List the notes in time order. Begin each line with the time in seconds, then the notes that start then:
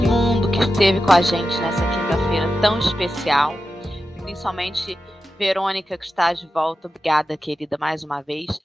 Already playing: F4
0.03 G1 G3 A#3 F4, kick, closed hi-hat
0.08 A4 A#4
0.75 closed hi-hat
1.08 F3 D4 A#4, snare, closed hi-hat
1.78 kick, closed hi-hat
2.09 G1 G3 F4, kick, closed hi-hat
2.14 A4 A#4
2.80 A1 C5, kick, closed hi-hat
2.98 D4 A#4
3.14 C4 A4, snare, closed hi-hat
3.32 A#3 G4
3.49 A3 F4
3.67 F3 D4
3.84 E1, kick, closed hi-hat
4.16 F1 D#3 F3 A#3 D#4 F4 A4, kick, closed hi-hat
4.22 A#4 D#5
4.88 closed hi-hat
5.21 snare, closed hi-hat
5.91 kick, closed hi-hat
6.24 G1 D3 F3 G3 A#3 G4, kick, closed hi-hat
6.29 A#4 F5
6.95 A1, kick, closed hi-hat
7.28 closed hi-hat
7.98 F#1, snare, closed hi-hat
8.17 snare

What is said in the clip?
mundo que esteve com a gente nessa quinta-feira tão especial, principalmente Verônica, que está de volta. Obrigada, querida, mais uma vez.